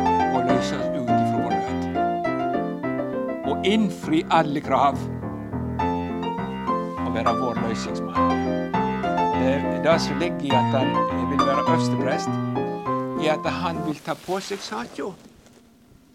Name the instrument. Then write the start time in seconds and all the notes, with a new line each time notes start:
upright piano
Already playing: F2
0.06 A4 A5
0.19 F3 C4 D#4 G4 G5
0.35 F4 F5
0.49 C2 D4 D5
0.78 F3 C4 D#4 D#5
1.08 A#2 D4 F4 F5
1.37 F3 A#3 D4
1.50 G4 G5
1.67 F2
1.95 F3 A#3 D4 F4 F5
2.24 C3 E4 E5
2.39 F4 F5
2.53 F3 A3 C4 D4 D5
2.83 C3 E4 E5
2.98 D4 D5
3.12 G3 A#3 C4 C5
3.28 E4 E5
3.43 F2 A3 F4 F5
3.73 F3 A3 C4
4.03 C2
4.33 F3 A3 C4
4.63 F2 A3
4.92 E1 E2
5.22 D1 D2
5.52 E1 E2
5.79 F2 A4 A5
6.09 F3 A3 C4
6.23 A#4 A#5
6.38 C2
6.67 F3 A3 C4 C5 C6
6.97 F2
7.26 F3 A3 C4 D5 D6
7.56 C2
7.86 F3 A3 C4
8.15 F2 C5 C6
8.30 G4 G5
8.45 F3 C4 D#4
8.74 C2 A4 A5
9.03 F3 C4 D#4 F4 F5
9.17 A4 A5
9.33 F2
9.63 F3 C4 D#4
9.91 C2
10.21 F3 C4 D#4
10.50 A#2 A#4 A#5
10.81 F3 A#3 D4
10.94 C5 C6
11.10 F2
11.39 F3 A#3 D4 D5 D6
11.54 C5 C6
11.66 B2 B4 B5
11.98 F3 G#3 D4
12.11 G4 G5
12.26 B2
12.55 F3 G#3 D4 G#4 G#5
12.86 C3 C5 C6
13.15 F3 A3 F4
13.45 F2
13.75 F3 A3 F4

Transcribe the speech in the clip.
og løse oss ut ifra vår nød. Og innfri alle krav og være vår løsningsmann. Og det, det som ligger i at han vil være øversteprest, er at han vil ta på seg saka.